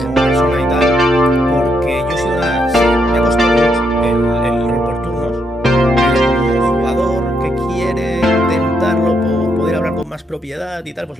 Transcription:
synth keys
Already playing: C2 C3 C4 G4 A#4 E5
0.16 C2 C3 C4 F4 A4 D5
0.81 C4 F4 A4 D5
0.99 C4 F4 A4 D5
2.10 A5
2.42 G5
2.74 A#1 A#2 A#3 F4 A4 D5 F5
3.38 A#3 F4 A4 D5
3.56 A#3 F4 A4 D5
5.64 C2 C3 A#3 F4 G4 C5
5.97 A#3 F4 G4 C5
6.14 A#3 F4 G4 C5
8.23 F2 A3 C4 E4 F4 C5

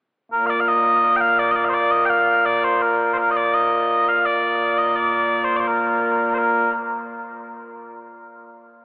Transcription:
bagpipes
0.32 A#2 A#3 A#4
0.46 D5 F5
0.60 F5
0.68 D#5
1.16 G5
1.21 F5
1.39 D5
1.51 D#5
1.56 D5
1.65 F5
1.69 C5
1.74 D5
1.91 D#5
2.05 G5
2.10 F5
2.45 D5
2.64 C5
2.82 A#4
3.14 C5
3.18 A#4
3.31 D#5
3.37 D5
3.54 D#5
4.08 F5
4.25 D5
4.78 D#5
4.96 D5
5.44 C5
5.56 C5 D5
5.68 A#4
6.35 A#4 C5

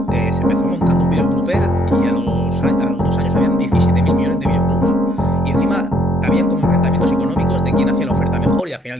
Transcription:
grand piano
0.08 F1
0.43 G#3 A#3 C4 C#4
0.81 F1 F2
1.17 G#3 A#3 C4 C#4
1.53 F1 F2
1.91 G#3 A#3 C4 C#4
2.27 F1
2.63 G#3 A#3 C4 C#4
2.99 F1
3.35 G#3 A#3 C4 C#4
3.72 F1 F2
4.08 G#3 A#3 C4 C#4
4.45 F1
4.82 G#3 A#3 C4 C#4
5.18 F1
5.54 G#3 A#3 C4 C#4
5.92 F1
6.27 G#3 A#3 C4 C#4
6.63 F1 F2
7.00 G#3 A#3 C4 C#4
7.36 F1
7.73 G#3 A#3 C4 C#4
8.10 F1
8.45 G#3 A#3 C4 C#4

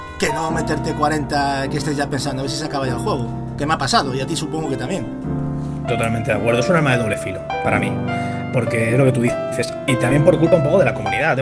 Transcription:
grand piano
Already playing: F2 C3 D#3 A3 C6
0.29 E5 A#5
0.48 C2 C3 E3 A#3
1.64 D3 G3 C4
2.05 C4
2.26 D4
2.45 E4
2.65 G4
2.82 C2 C3 E3
2.87 A#3
4.02 C3 D3 G3
4.45 G4
4.65 E4
4.86 D4
5.05 C4
5.24 D2 D3 F3
5.28 C4
5.85 E5 F5
6.30 C3 A3 D4
6.48 F4 D5
6.91 E5
7.50 B4 G5
7.64 G2 D3
7.72 B2 F3
8.08 F5
8.67 D5
8.87 E3 G3 D4
9.27 E5
9.88 E4 C5
10.06 C2 C3 E3 A#3
10.46 E5
11.06 G5

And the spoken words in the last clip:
que no meterte 40 que estés ya pensando a ver si se acaba ya el juego. Que me ha pasado y a ti supongo que también. Totalmente de acuerdo, es un arma de doble filo para mí porque es lo que tú dices. Y también por culpa un poco de la comunidad, ¿eh?